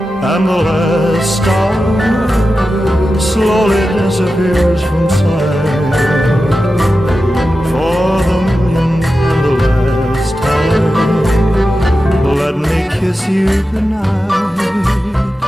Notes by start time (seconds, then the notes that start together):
Already playing: A1 A2 G3 G4 C5
0.44 G4
1.51 A4
2.07 A#4
4.25 C5
5.35 A4
6.42 G4
9.15 G4
10.23 A4
10.78 G4
12.06 C3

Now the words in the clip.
and the last star slowly disappears from sight. Let me kiss you goodnight.